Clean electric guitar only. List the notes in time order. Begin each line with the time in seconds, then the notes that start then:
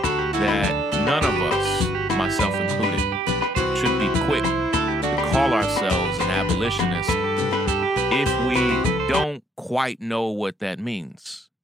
0.04 A4
0.19 G4
0.34 F#4
0.64 A4
0.92 A4
1.07 F#4
1.21 G4
1.36 B4
1.51 C5
1.65 B4
1.95 G4
2.11 F#4
2.25 G4
2.39 B4
2.54 G4
2.83 B4
2.98 B4
3.12 G4
3.27 B4
3.41 B4
3.55 C5
3.85 B4
4.00 C5
4.15 B4
4.30 C5
4.44 C5
4.73 A4
4.88 G4
5.04 F#4
5.18 G4
5.33 A4
5.63 A4
5.77 F#4
5.91 G4
6.05 B4
6.20 C5
6.35 B4
6.65 G4
6.80 F#4
6.95 G4
7.09 B4
7.24 G4
7.53 B4
7.68 A4
7.83 G4
7.97 B4
8.12 B4
8.26 C5
8.56 B4
8.71 C5
8.85 B4
9.00 C5
9.15 C5